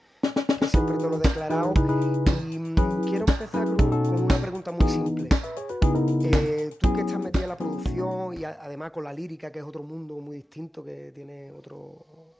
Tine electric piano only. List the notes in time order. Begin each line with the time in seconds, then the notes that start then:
0.74 E3 D#4 F#4 G#4 B4
1.50 E3 D#4 F#4 G#4 B4
1.75 C#3 D#4 E4 G#4 B4
1.88 C#3 D#4 E4 G#4 B4
2.77 F#3 C#4 E4 G#4 B4
3.53 F#3 C#4 E4 G#4 B4
3.78 B2 C#4 D#4 F#4 A4
3.91 B2 C#4 D#4 F#4 A4
4.80 E3 B3 D#4 F#4 G#4
5.44 B4 E5
5.57 G#4 C#5
5.69 F#4 B4
5.81 C#3 B3 D#4 E4 G#4
5.94 C#3 B3 D#4 E4 A#4
6.83 F#3 B3 C#4 E4 G#4
7.60 F#3 B3 C#4 E4 G#4
7.85 B2 A3 C#4 D#4 F#4
7.97 B2 A3 C#4 D#4 F#4
8.36 G#2 A#3 C4 D#4 F#4